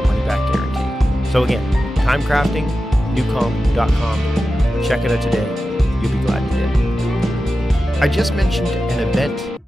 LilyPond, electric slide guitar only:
\new Staff \with { instrumentName = "Electric slide guitar" } { \time 4/4 \key d \minor \tempo 4 = 126 r1 | r1 | r4 g''16 f''16 d''16 c''16 d''16 c''16 d''4 r8 | r4. c''16 g'8. g'4 r8 |
f''16 d''16 c''16 f''16 d''16 c''16 f''16 d''16 c''16 f''16 d''16 c''16 bes'8 r8 | }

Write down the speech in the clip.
money back guarantee. So, again, timecrafting, nucalm.com. Check it out today. You'll be glad you did. I just mentioned an event